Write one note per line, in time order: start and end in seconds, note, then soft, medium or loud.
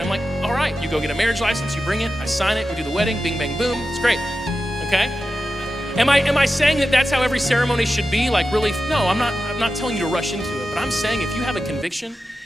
0.00 1.47 F#1 medium
0.00 2.99 F#3 medium
0.00 0.46 A#3 medium
0.00 2.99 G#4 medium
0.00 0.79 C#5 medium
0.04 0.47 A#4 medium
0.48 1.49 A#3 medium
0.48 1.50 A#4 soft
0.76 2.68 C#4 soft
0.76 2.24 F#4 medium
0.76 1.53 F5 medium
1.21 1.96 C#5 medium
1.50 2.95 C#2 medium
1.50 2.96 C#3 medium
1.50 2.24 A#3 medium
1.50 2.70 A#4 medium
1.50 2.25 D#5 medium
1.97 2.99 C#5 medium
2.25 3.08 A#3 medium
2.25 2.96 F#4 medium
2.25 2.72 C#5 medium
2.69 3.72 C#4 soft
2.69 2.96 A#4 medium
2.69 3.74 F5 loud
2.98 4.43 F1 medium
2.98 5.95 F3 medium
2.98 4.45 F3 medium
2.98 5.96 F4 medium
2.98 3.42 C#5 medium
3.43 4.46 G#3 soft
3.43 4.17 C#5 soft
3.73 5.65 C#4 medium
3.73 5.20 F4 medium
3.73 4.48 A#5 loud
4.18 4.90 C#5 medium
4.46 5.91 G#1 medium
4.46 5.91 F3 medium
4.46 5.20 G#3 medium
4.46 5.64 G#4 medium
4.46 5.23 G#5 medium
4.91 5.92 C#5 medium
5.21 5.95 G#3 medium
5.21 5.92 F4 medium
5.21 5.95 D#5 medium
5.66 6.04 C#4 medium
5.66 5.92 G#4 medium
5.95 7.40 F#1 medium
5.95 8.92 F#3 medium
5.95 6.39 A3 medium
5.95 6.66 C#4 soft
5.95 7.43 F#4 medium
5.95 8.92 F#4 soft
5.95 6.38 A4 medium
5.95 6.66 C#5 loud
6.40 7.43 A3 medium
6.40 7.13 A4 medium
6.68 8.15 C#4 medium
6.68 8.61 C#4 medium
6.68 7.47 C#5 medium
7.14 7.87 A4 medium
7.43 8.88 C#2 loud
7.43 8.92 C#3 medium
7.43 8.17 A3 medium
7.43 8.63 F#4 medium
7.43 8.20 F5 medium
7.88 8.88 A4 medium
8.17 9.01 A3 medium
8.17 8.88 C#4 medium
8.17 8.63 F#5 loud
8.62 9.01 C#4 medium
8.62 8.89 F#4 medium
8.62 9.68 D#5 loud
8.92 10.37 G#1 medium
8.92 10.40 G#2 medium
8.92 11.83 D#3 medium
8.92 11.83 G#4 medium
8.92 9.37 G#4 medium
9.36 10.39 G#3 medium
9.36 10.12 G#4 medium
9.66 11.60 C4 medium
9.66 11.15 C4 medium
9.66 10.40 F5 medium
10.13 10.85 G#4 medium
10.40 10.83 D#2 medium
10.40 11.83 G#2 medium
10.40 11.13 G#3 medium
10.40 11.59 D#4 medium
10.40 11.60 D#5 medium
10.84 11.11 A#1 medium
10.84 11.83 G#4 medium
11.14 11.55 G#1 medium
11.14 11.83 G#3 medium
11.59 11.83 F#1 medium
11.59 11.83 D#4 soft
11.59 11.83 C#5 medium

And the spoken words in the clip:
I'm like, all right, you go get a marriage license, you bring it, I sign it, we do the wedding, bing, bang, boom. It's great. Okay? Am I, am I saying that that's how every ceremony should be? Like, really? No, I'm not, I'm not telling you to rush into it, but I'm saying if you have a conviction